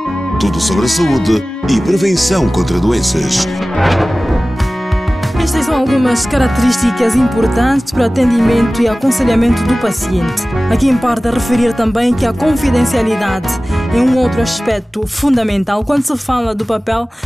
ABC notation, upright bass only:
X:1
M:4/4
L:1/16
Q:1/4=115
K:Bmix
V:1 name="Upright bass" clef=bass
F,,,3/2 z/2 C,,4- C,,3/2 z/2 F,,,3/2 z2 z/2 C,,3/2 z2 z/2 | B,,,3/2 z/2 B,,,4- B,,,3/2 z/2 B,,,3/2 z2 z/2 F,,,3/2 z2 z/2 | [K:B] B,,,3/2 z4 z/2 F,,,3/2 z/2 C,,3/2 z2 z/2 G,,,3/2 z A,,,/2 B,,,/2 =C,,/2 | C,,3/2 z4 z/2 C,,3/2 z/2 B,,,3/2 z2 z/2 F,,,3/2 z2 z/2 |
C,,3/2 z4 z/2 G,,,3/2 z/2 E,,3/2 z2 z/2 B,,,3/2 z2 z/2 | F,,,3/2 z4 z/2 C,,3/2 z4 z/2 F,,,3/2 z C,,/2 =D,,/2 ^D,,/2 | E,,3/2 z4 z/2 B,,,3/2 z/2 E,,3/2 z2 z/2 E,,3/2 z2 z/2 |]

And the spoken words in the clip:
Tudo sobre a saúde e prevenção contra doenças. Estas são algumas características importantes para o atendimento e aconselhamento do paciente. Aqui importa referir também que a confidencialidade é um outro aspecto fundamental quando se fala do papel